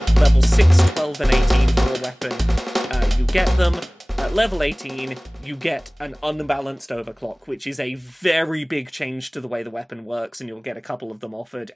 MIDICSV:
0, 0, Header, 1, 3, 480
1, 0, Start_track
1, 0, Tempo, 357143
1, 1298, Time_signature, 4, 2, 24, 8
1, 13841, End_track
2, 0, Start_track
2, 0, Title_t, "Sub bass"
2, 0, Program_c, 0, 38
2, 99, Note_on_c, 0, 33, 86
2, 819, Note_on_c, 0, 41, 79
2, 840, Note_off_c, 0, 33, 0
2, 1161, Note_off_c, 0, 41, 0
2, 1661, Note_on_c, 0, 26, 77
2, 2000, Note_off_c, 0, 26, 0
2, 2020, Note_on_c, 0, 33, 87
2, 2480, Note_off_c, 0, 33, 0
2, 3219, Note_on_c, 0, 33, 102
2, 3435, Note_off_c, 0, 33, 0
2, 3939, Note_on_c, 0, 28, 84
2, 4658, Note_on_c, 0, 36, 79
2, 4678, Note_off_c, 0, 28, 0
2, 5000, Note_off_c, 0, 36, 0
2, 5500, Note_on_c, 0, 28, 75
2, 5839, Note_off_c, 0, 28, 0
2, 5859, Note_on_c, 0, 28, 87
2, 6320, Note_off_c, 0, 28, 0
2, 7059, Note_on_c, 0, 33, 98
2, 7275, Note_off_c, 0, 33, 0
2, 7779, Note_on_c, 0, 28, 89
2, 8499, Note_on_c, 0, 36, 78
2, 8519, Note_off_c, 0, 28, 0
2, 8840, Note_off_c, 0, 36, 0
2, 9341, Note_on_c, 0, 28, 74
2, 9680, Note_off_c, 0, 28, 0
2, 9699, Note_on_c, 0, 28, 83
2, 10159, Note_off_c, 0, 28, 0
2, 10660, Note_on_c, 0, 35, 91
2, 10875, Note_off_c, 0, 35, 0
2, 13841, End_track
3, 0, Start_track
3, 0, Title_t, "Drums"
3, 98, Note_on_c, 9, 42, 66
3, 221, Note_on_c, 9, 38, 47
3, 233, Note_off_c, 9, 42, 0
3, 341, Note_on_c, 9, 42, 85
3, 355, Note_off_c, 9, 38, 0
3, 475, Note_off_c, 9, 42, 0
3, 579, Note_on_c, 9, 36, 100
3, 580, Note_on_c, 9, 42, 76
3, 702, Note_on_c, 9, 38, 35
3, 713, Note_off_c, 9, 36, 0
3, 714, Note_off_c, 9, 42, 0
3, 819, Note_off_c, 9, 38, 0
3, 819, Note_on_c, 9, 38, 37
3, 819, Note_on_c, 9, 42, 58
3, 943, Note_off_c, 9, 38, 0
3, 943, Note_on_c, 9, 38, 37
3, 953, Note_off_c, 9, 42, 0
3, 1059, Note_off_c, 9, 38, 0
3, 1059, Note_on_c, 9, 38, 105
3, 1059, Note_on_c, 9, 42, 76
3, 1180, Note_on_c, 9, 36, 84
3, 1194, Note_off_c, 9, 38, 0
3, 1194, Note_off_c, 9, 42, 0
3, 1298, Note_off_c, 9, 36, 0
3, 1298, Note_on_c, 9, 36, 104
3, 1298, Note_on_c, 9, 42, 82
3, 1432, Note_off_c, 9, 42, 0
3, 1433, Note_off_c, 9, 36, 0
3, 1540, Note_on_c, 9, 42, 62
3, 1661, Note_on_c, 9, 38, 36
3, 1674, Note_off_c, 9, 42, 0
3, 1777, Note_off_c, 9, 38, 0
3, 1777, Note_on_c, 9, 38, 109
3, 1777, Note_on_c, 9, 42, 86
3, 1903, Note_off_c, 9, 38, 0
3, 1903, Note_on_c, 9, 38, 40
3, 1911, Note_off_c, 9, 42, 0
3, 2020, Note_off_c, 9, 38, 0
3, 2020, Note_on_c, 9, 38, 101
3, 2020, Note_on_c, 9, 42, 72
3, 2142, Note_off_c, 9, 38, 0
3, 2142, Note_on_c, 9, 38, 34
3, 2154, Note_off_c, 9, 42, 0
3, 2259, Note_on_c, 9, 36, 82
3, 2260, Note_on_c, 9, 42, 60
3, 2277, Note_off_c, 9, 38, 0
3, 2382, Note_off_c, 9, 42, 0
3, 2382, Note_on_c, 9, 38, 98
3, 2382, Note_on_c, 9, 42, 74
3, 2394, Note_off_c, 9, 36, 0
3, 2503, Note_off_c, 9, 38, 0
3, 2503, Note_on_c, 9, 38, 36
3, 2517, Note_off_c, 9, 42, 0
3, 2621, Note_on_c, 9, 36, 79
3, 2622, Note_on_c, 9, 42, 56
3, 2637, Note_off_c, 9, 38, 0
3, 2741, Note_off_c, 9, 42, 0
3, 2741, Note_on_c, 9, 42, 77
3, 2755, Note_off_c, 9, 36, 0
3, 2875, Note_off_c, 9, 42, 0
3, 2979, Note_on_c, 9, 36, 86
3, 2980, Note_on_c, 9, 42, 58
3, 3102, Note_on_c, 9, 38, 48
3, 3113, Note_off_c, 9, 36, 0
3, 3114, Note_off_c, 9, 42, 0
3, 3219, Note_on_c, 9, 36, 98
3, 3220, Note_on_c, 9, 42, 83
3, 3237, Note_off_c, 9, 38, 0
3, 3344, Note_on_c, 9, 38, 36
3, 3353, Note_off_c, 9, 36, 0
3, 3354, Note_off_c, 9, 42, 0
3, 3461, Note_off_c, 9, 38, 0
3, 3461, Note_on_c, 9, 38, 39
3, 3461, Note_on_c, 9, 42, 62
3, 3583, Note_off_c, 9, 38, 0
3, 3583, Note_on_c, 9, 38, 37
3, 3596, Note_off_c, 9, 42, 0
3, 3701, Note_off_c, 9, 38, 0
3, 3701, Note_on_c, 9, 38, 111
3, 3701, Note_on_c, 9, 42, 81
3, 3820, Note_on_c, 9, 36, 92
3, 3836, Note_off_c, 9, 38, 0
3, 3836, Note_off_c, 9, 42, 0
3, 3940, Note_on_c, 9, 42, 62
3, 3955, Note_off_c, 9, 36, 0
3, 4061, Note_on_c, 9, 38, 49
3, 4075, Note_off_c, 9, 42, 0
3, 4178, Note_on_c, 9, 42, 84
3, 4195, Note_off_c, 9, 38, 0
3, 4312, Note_off_c, 9, 42, 0
3, 4416, Note_on_c, 9, 42, 63
3, 4418, Note_on_c, 9, 36, 92
3, 4541, Note_on_c, 9, 38, 51
3, 4551, Note_off_c, 9, 42, 0
3, 4552, Note_off_c, 9, 36, 0
3, 4658, Note_off_c, 9, 38, 0
3, 4658, Note_on_c, 9, 38, 106
3, 4658, Note_on_c, 9, 42, 79
3, 4793, Note_off_c, 9, 38, 0
3, 4793, Note_off_c, 9, 42, 0
3, 4899, Note_on_c, 9, 42, 66
3, 5020, Note_on_c, 9, 38, 51
3, 5033, Note_off_c, 9, 42, 0
3, 5139, Note_on_c, 9, 36, 101
3, 5139, Note_on_c, 9, 42, 79
3, 5154, Note_off_c, 9, 38, 0
3, 5273, Note_off_c, 9, 36, 0
3, 5273, Note_off_c, 9, 42, 0
3, 5379, Note_on_c, 9, 42, 62
3, 5501, Note_on_c, 9, 38, 34
3, 5513, Note_off_c, 9, 42, 0
3, 5620, Note_off_c, 9, 38, 0
3, 5620, Note_on_c, 9, 38, 110
3, 5620, Note_on_c, 9, 42, 80
3, 5739, Note_off_c, 9, 38, 0
3, 5739, Note_on_c, 9, 38, 40
3, 5754, Note_off_c, 9, 42, 0
3, 5858, Note_on_c, 9, 36, 87
3, 5858, Note_on_c, 9, 42, 63
3, 5874, Note_off_c, 9, 38, 0
3, 5980, Note_on_c, 9, 38, 36
3, 5992, Note_off_c, 9, 42, 0
3, 5993, Note_off_c, 9, 36, 0
3, 6098, Note_on_c, 9, 46, 77
3, 6114, Note_off_c, 9, 38, 0
3, 6220, Note_on_c, 9, 42, 40
3, 6233, Note_off_c, 9, 46, 0
3, 6338, Note_off_c, 9, 42, 0
3, 6338, Note_on_c, 9, 38, 39
3, 6338, Note_on_c, 9, 42, 64
3, 6458, Note_off_c, 9, 38, 0
3, 6458, Note_on_c, 9, 38, 51
3, 6472, Note_off_c, 9, 42, 0
3, 6578, Note_off_c, 9, 38, 0
3, 6578, Note_on_c, 9, 38, 99
3, 6578, Note_on_c, 9, 42, 72
3, 6699, Note_off_c, 9, 38, 0
3, 6699, Note_off_c, 9, 42, 0
3, 6699, Note_on_c, 9, 38, 103
3, 6699, Note_on_c, 9, 42, 74
3, 6818, Note_off_c, 9, 38, 0
3, 6818, Note_off_c, 9, 42, 0
3, 6818, Note_on_c, 9, 38, 100
3, 6818, Note_on_c, 9, 42, 77
3, 6941, Note_off_c, 9, 38, 0
3, 6941, Note_off_c, 9, 42, 0
3, 6941, Note_on_c, 9, 38, 95
3, 6941, Note_on_c, 9, 42, 76
3, 7058, Note_off_c, 9, 42, 0
3, 7058, Note_on_c, 9, 42, 78
3, 7059, Note_on_c, 9, 36, 101
3, 7076, Note_off_c, 9, 38, 0
3, 7182, Note_on_c, 9, 38, 38
3, 7192, Note_off_c, 9, 42, 0
3, 7193, Note_off_c, 9, 36, 0
3, 7300, Note_off_c, 9, 38, 0
3, 7300, Note_on_c, 9, 38, 38
3, 7300, Note_on_c, 9, 42, 62
3, 7420, Note_off_c, 9, 38, 0
3, 7420, Note_on_c, 9, 38, 36
3, 7435, Note_off_c, 9, 42, 0
3, 7538, Note_off_c, 9, 38, 0
3, 7538, Note_on_c, 9, 38, 108
3, 7538, Note_on_c, 9, 42, 81
3, 7661, Note_on_c, 9, 36, 91
3, 7673, Note_off_c, 9, 38, 0
3, 7673, Note_off_c, 9, 42, 0
3, 7781, Note_on_c, 9, 38, 96
3, 7781, Note_on_c, 9, 42, 74
3, 7795, Note_off_c, 9, 36, 0
3, 7901, Note_on_c, 9, 36, 79
3, 7915, Note_off_c, 9, 38, 0
3, 7915, Note_off_c, 9, 42, 0
3, 8019, Note_on_c, 9, 42, 57
3, 8035, Note_off_c, 9, 36, 0
3, 8141, Note_on_c, 9, 38, 43
3, 8154, Note_off_c, 9, 42, 0
3, 8261, Note_off_c, 9, 38, 0
3, 8261, Note_on_c, 9, 38, 100
3, 8261, Note_on_c, 9, 42, 71
3, 8382, Note_on_c, 9, 36, 80
3, 8396, Note_off_c, 9, 38, 0
3, 8396, Note_off_c, 9, 42, 0
3, 8503, Note_on_c, 9, 42, 58
3, 8516, Note_off_c, 9, 36, 0
3, 8624, Note_on_c, 9, 38, 42
3, 8637, Note_off_c, 9, 42, 0
3, 8742, Note_off_c, 9, 38, 0
3, 8742, Note_on_c, 9, 38, 99
3, 8742, Note_on_c, 9, 42, 76
3, 8862, Note_off_c, 9, 38, 0
3, 8862, Note_off_c, 9, 42, 0
3, 8862, Note_on_c, 9, 38, 80
3, 8862, Note_on_c, 9, 42, 63
3, 8922, Note_off_c, 9, 38, 0
3, 8922, Note_off_c, 9, 42, 0
3, 8922, Note_on_c, 9, 38, 80
3, 8922, Note_on_c, 9, 42, 60
3, 8981, Note_off_c, 9, 38, 0
3, 8981, Note_off_c, 9, 42, 0
3, 8981, Note_on_c, 9, 38, 93
3, 8981, Note_on_c, 9, 42, 71
3, 9103, Note_off_c, 9, 38, 0
3, 9103, Note_off_c, 9, 42, 0
3, 9103, Note_on_c, 9, 38, 92
3, 9103, Note_on_c, 9, 42, 70
3, 9218, Note_off_c, 9, 42, 0
3, 9218, Note_on_c, 9, 42, 63
3, 9237, Note_off_c, 9, 38, 0
3, 9341, Note_on_c, 9, 38, 33
3, 9353, Note_off_c, 9, 42, 0
3, 9458, Note_off_c, 9, 38, 0
3, 9458, Note_on_c, 9, 38, 106
3, 9458, Note_on_c, 9, 42, 83
3, 9579, Note_off_c, 9, 38, 0
3, 9579, Note_on_c, 9, 38, 38
3, 9592, Note_off_c, 9, 42, 0
3, 9697, Note_off_c, 9, 38, 0
3, 9697, Note_on_c, 9, 38, 96
3, 9697, Note_on_c, 9, 42, 73
3, 9820, Note_off_c, 9, 38, 0
3, 9820, Note_off_c, 9, 42, 0
3, 9820, Note_on_c, 9, 38, 80
3, 9820, Note_on_c, 9, 42, 61
3, 9878, Note_off_c, 9, 38, 0
3, 9878, Note_off_c, 9, 42, 0
3, 9878, Note_on_c, 9, 38, 81
3, 9878, Note_on_c, 9, 42, 61
3, 9939, Note_off_c, 9, 38, 0
3, 9939, Note_off_c, 9, 42, 0
3, 9939, Note_on_c, 9, 38, 100
3, 9939, Note_on_c, 9, 42, 72
3, 10061, Note_off_c, 9, 38, 0
3, 10061, Note_on_c, 9, 38, 34
3, 10073, Note_off_c, 9, 42, 0
3, 10178, Note_off_c, 9, 38, 0
3, 10178, Note_on_c, 9, 38, 35
3, 10178, Note_on_c, 9, 42, 55
3, 10300, Note_off_c, 9, 38, 0
3, 10300, Note_on_c, 9, 38, 34
3, 10313, Note_off_c, 9, 42, 0
3, 10419, Note_off_c, 9, 38, 0
3, 10419, Note_on_c, 9, 38, 92
3, 10419, Note_on_c, 9, 42, 69
3, 10540, Note_on_c, 9, 36, 80
3, 10553, Note_off_c, 9, 38, 0
3, 10553, Note_off_c, 9, 42, 0
3, 10658, Note_on_c, 9, 38, 33
3, 10675, Note_off_c, 9, 36, 0
3, 10781, Note_on_c, 9, 36, 76
3, 10781, Note_on_c, 9, 42, 58
3, 10792, Note_off_c, 9, 38, 0
3, 10915, Note_off_c, 9, 36, 0
3, 10915, Note_off_c, 9, 42, 0
3, 13841, End_track
0, 0, End_of_file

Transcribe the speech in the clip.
Level 6, 12, and 18 for a weapon. Uh, you get them. At level 18, you get an unbalanced overclock, which is a very big change to the way the weapon works, and you'll get a couple of them offered.